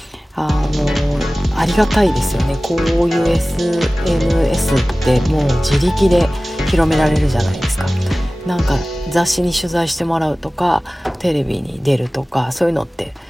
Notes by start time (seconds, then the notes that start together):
0.49 F#1 A3 C#4 F#4 G#4 A4, kick, closed hi-hat, ride, tambourine
0.63 closed hi-hat, tambourine
0.73 F#1, open hi-hat, ride, tambourine
0.84 A3 C#4 F#4 B4, closed hi-hat, tambourine
0.96 F#1 E5, kick, snare, clap, closed hi-hat, ride, tambourine
1.11 E1 A5, snare, closed hi-hat, tambourine
1.21 A3 C#4 F#4 G#4, snare, open hi-hat, tambourine
1.35 F#1, closed hi-hat, tambourine
1.44 kick, closed hi-hat, ride, tambourine
1.59 clap, closed hi-hat, tambourine
1.68 E1 A3 C#4 F#4 G#4, open hi-hat, ride, tambourine
1.83 closed hi-hat, tambourine
1.92 kick, snare, clap, closed hi-hat, ride, tambourine
2.06 F#1 A5, snare, tambourine
2.16 open hi-hat, ride, tambourine
2.30 F#1, snare, closed hi-hat, tambourine
2.40 A3 C#4 F#4 G#4, kick, closed hi-hat, ride, tambourine
2.54 closed hi-hat, tambourine
2.63 open hi-hat, ride, tambourine
2.78 F#1 A3 C#4 F#4 G#4, snare, closed hi-hat, tambourine
2.87 F#1, kick, snare, clap, closed hi-hat, ride, tambourine
3.02 closed hi-hat, tambourine
3.11 A3 C#4 F#4 G#4 F#5, open hi-hat, ride, tambourine
3.25 F#1 C#5, closed hi-hat, tambourine
3.35 kick, closed hi-hat, ride, tambourine
3.49 closed hi-hat, ride, tambourine
3.58 open hi-hat, ride, tambourine
3.73 closed hi-hat, tambourine
3.82 F#1, kick, snare, clap, closed hi-hat, ride, tambourine
3.97 A3 C#4 F#4 G#4, closed hi-hat, tambourine
4.06 F#1, snare, open hi-hat, ride, tambourine
4.21 C#5, closed hi-hat, tambourine
4.30 F#1 A3 C#4 F#4 G#4, kick, closed hi-hat, ride, tambourine
4.44 closed hi-hat, tambourine
4.54 F#1, open hi-hat, ride, tambourine
4.68 A3 C#4 F#4 B4, closed hi-hat, tambourine
4.78 F#1, kick, snare, clap, closed hi-hat, ride, tambourine
4.92 E1, snare, closed hi-hat, tambourine
5.02 A3 C#4 F#4 G#4, snare, open hi-hat, tambourine
5.16 F#1, closed hi-hat, tambourine
5.25 kick, closed hi-hat, ride, tambourine
5.40 clap, closed hi-hat, tambourine
5.49 E1 A3 C#4 F#4 G#4, open hi-hat, ride, tambourine
5.63 closed hi-hat, tambourine
5.73 kick, snare, clap, closed hi-hat, ride, tambourine
5.87 F#1 A5, snare, tambourine
5.97 open hi-hat, ride, tambourine
6.11 F#1, snare, closed hi-hat, tambourine
6.20 A3 C#4 F#4 G#4, kick, closed hi-hat, ride, tambourine
6.35 closed hi-hat, tambourine
6.44 open hi-hat, ride, tambourine
6.59 F#1 A3 C#4 F#4 G#4, snare, closed hi-hat, tambourine
6.68 F#1, kick, snare, clap, closed hi-hat, ride, tambourine
6.82 F#1, closed hi-hat, tambourine
6.92 E1 A3 C#4 F#4 G#4 F#5, open hi-hat, ride, tambourine
7.06 closed hi-hat, tambourine
7.16 F#2, kick, closed hi-hat, ride, tambourine
7.30 closed hi-hat, ride, tambourine
7.40 open hi-hat, ride, tambourine
7.54 closed hi-hat, tambourine
7.63 kick, snare, clap, closed hi-hat, ride, tambourine
7.78 F#2 A3 C#4 F#4 G#4, closed hi-hat, tambourine
7.87 snare, open hi-hat, ride, tambourine
8.02 closed hi-hat, tambourine
8.11 F#1 G#3 A3 C#4 F#4 G#4 A4, kick, snare
8.20 B4
8.27 E5
8.33 A5
8.59 F#1 A3 C#4 F#4 G#4, kick, crash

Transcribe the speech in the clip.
あのありがたいですよねこういう SNS ってもう自力で 広められるじゃないですか。なんか雑誌に取材してもらうとかテレビに出るとかそういうのって